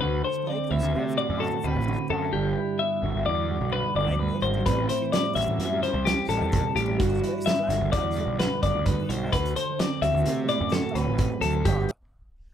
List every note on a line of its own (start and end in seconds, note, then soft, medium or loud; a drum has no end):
0.01 0.21 D2 medium
0.01 1.86 D3 medium
0.01 0.26 F#4 medium
0.01 0.24 B4 medium
0.24 0.71 A4 medium
0.24 0.47 C5 medium
0.47 0.94 C4 medium
0.47 0.71 D5 medium
0.71 0.81 D2 medium
0.71 2.31 A3 medium
0.71 0.84 E4 medium
0.71 1.17 E5 medium
0.82 0.92 D2 medium
0.82 1.17 F#4 soft
0.95 1.24 C3 medium
0.95 1.64 C4 soft
1.17 1.87 A2 medium
1.17 1.41 F#4 medium
1.17 1.41 D5 medium
1.30 1.49 F#2 loud
1.40 1.87 F#4 medium
1.40 1.64 A4 medium
1.64 1.74 D2 medium
1.64 2.31 C4 medium
1.64 2.10 B4 medium
1.76 1.95 A1 medium
1.88 3.03 D3 medium
1.88 2.09 F#4 medium
2.10 2.30 F#2 medium
2.10 2.31 F#4 medium
2.10 2.33 A4 medium
2.33 2.53 G1 medium
2.33 3.49 G2 medium
2.33 3.72 D4 medium
2.33 2.80 G4 medium
2.58 3.04 E4 medium
2.79 3.27 B3 medium
2.79 3.25 E5 medium
3.03 3.13 G1 medium
3.03 4.67 D3 medium
3.03 3.49 F#4 medium
3.15 3.25 G1 medium
3.26 3.56 E2 medium
3.26 3.97 B3 soft
3.26 3.72 D5 medium
3.50 4.19 G2 medium
3.50 4.43 F#4 medium
3.61 3.81 B1 medium
3.73 4.20 D4 medium
3.73 3.96 B4 medium
3.95 4.06 G1 medium
3.95 4.64 B3 medium
3.95 4.20 D5 medium
4.07 4.27 D2 medium
4.20 4.64 G2 medium
4.20 4.64 D4 medium
4.20 4.42 B4 medium
4.42 4.62 G#1 medium
4.42 4.64 F#4 medium
4.42 4.65 C5 medium
4.66 4.86 A1 medium
4.66 5.83 A2 medium
4.66 6.05 C4 medium
4.66 4.89 B4 medium
4.66 kick medium
4.66 closed hi-hat medium
4.89 5.36 E4 medium
4.89 5.12 C5 medium
4.89 closed hi-hat medium
5.12 6.29 G3 medium
5.12 5.35 D5 medium
5.12 snare loud
5.12 closed hi-hat medium
5.35 5.46 A1 medium
5.35 6.97 E3 medium
5.35 5.83 F#4 medium
5.35 5.82 E5 medium
5.35 closed hi-hat medium
5.48 5.58 A1 medium
5.59 5.89 F#2 medium
5.59 closed hi-hat medium
5.83 6.99 E2 soft
5.83 5.93 E4 medium
5.83 6.06 C5 medium
5.83 snare soft
5.83 closed hi-hat soft
5.93 6.14 C2 loud
5.93 6.98 G4 soft
6.05 6.96 C4 medium
6.05 6.29 G4 medium
6.05 snare medium
6.05 closed hi-hat medium
6.29 6.39 A1 medium
6.29 7.46 G3 medium
6.29 6.75 A4 medium
6.29 closed hi-hat medium
6.41 6.61 E2 medium
6.53 6.76 B2 medium
6.53 kick loud
6.53 closed hi-hat medium
6.76 6.96 A1 medium
6.76 6.99 A2 medium
6.76 6.99 G4 medium
6.76 closed hi-hat medium
6.99 7.20 G1 medium
6.99 8.15 G2 medium
6.99 8.39 D4 medium
6.99 7.46 F#4 medium
6.99 kick loud
6.99 closed hi-hat medium
7.24 7.70 E4 medium
7.24 closed hi-hat medium
7.46 7.93 B3 medium
7.46 7.92 E5 medium
7.46 snare loud
7.46 closed hi-hat medium
7.69 7.79 G1 medium
7.69 9.31 D3 medium
7.69 8.17 F#4 medium
7.69 snare soft
7.69 closed hi-hat medium
7.81 7.91 G1 medium
7.92 8.22 E2 medium
7.92 8.38 B3 medium
7.92 8.39 D5 medium
7.92 kick loud
7.92 closed hi-hat medium
8.16 8.84 G2 medium
8.16 9.09 F#4 medium
8.16 closed hi-hat medium
8.27 8.47 B1 medium
8.39 8.52 B3 medium
8.39 8.62 B4 medium
8.39 snare loud
8.39 closed hi-hat medium
8.52 8.85 D4 soft
8.63 8.73 G1 medium
8.63 9.30 B3 medium
8.63 8.86 D5 medium
8.63 kick medium
8.63 closed hi-hat medium
8.74 8.94 D2 medium
8.85 9.29 G2 medium
8.85 9.80 D4 medium
8.85 9.09 B4 medium
8.85 kick loud
8.85 closed hi-hat medium
9.09 9.29 B1 medium
9.09 9.32 F#4 medium
9.09 9.32 C5 medium
9.09 closed hi-hat medium
9.32 9.52 D2 medium
9.32 11.18 D3 medium
9.32 9.56 F#4 medium
9.32 9.56 B4 medium
9.32 kick medium
9.32 closed hi-hat medium
9.56 10.02 A4 medium
9.56 9.79 C5 medium
9.56 closed hi-hat medium
9.79 10.25 C4 medium
9.79 10.02 D5 medium
9.79 snare loud
9.79 closed hi-hat medium
10.02 10.12 D2 medium
10.02 11.63 A3 medium
10.02 10.48 F#4 medium
10.02 10.48 E5 medium
10.02 closed hi-hat medium
10.14 10.24 D2 medium
10.26 10.55 C3 medium
10.26 10.95 C4 medium
10.26 closed hi-hat medium
10.48 11.65 A2 medium
10.48 10.61 E4 medium
10.48 10.72 D5 medium
10.48 closed hi-hat medium
10.61 10.80 F#2 loud
10.61 10.72 F#4 soft
10.72 11.63 F#4 medium
10.72 10.95 A4 medium
10.72 snare loud
10.72 closed hi-hat medium
10.95 11.05 D2 medium
10.95 11.63 C4 medium
10.95 11.41 B4 medium
10.95 closed hi-hat medium
11.07 11.27 A1 medium
11.18 11.42 E3 medium
11.18 kick medium
11.18 closed hi-hat medium
11.41 11.62 D2 medium
11.41 11.66 F#3 medium
11.41 11.65 A4 medium
11.41 closed hi-hat medium
11.65 11.85 G1 medium
11.65 11.91 G2 medium
11.65 11.91 D3 medium
11.65 11.91 B3 medium
11.65 11.91 D4 medium
11.65 11.90 F#4 medium
11.65 11.91 G4 medium
11.65 kick loud
11.65 closed hi-hat medium